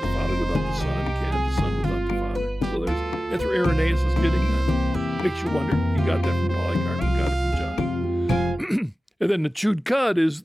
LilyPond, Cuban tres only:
\new Staff \with { instrumentName = "Cuban tres" } { \time 4/4 \key f \minor \tempo 4 = 116 ees'4 aes'8 ees'4 aes'4 f'8~ | f'8 b'4 f'4 b'8 f'4 | e'4 g'8 e'4 g'4 f'8~ | f'8 r4 f'4 aes'8 f'4 |
<f' c'' f''>8 r2. r8 | }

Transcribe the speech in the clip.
the Father without the Son. You can't have the Son without the Father. So there's that's where Irenaeus is getting that. Makes you wonder. He got that from Polycarp. We got it from John. and then the chewed cud is